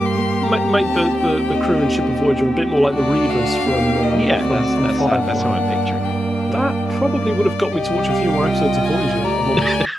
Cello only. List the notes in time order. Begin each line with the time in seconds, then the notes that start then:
Already playing: G2
0.80 D#2
2.95 D2
3.65 D#2
4.39 D2
5.18 G2
7.72 C2
9.23 D2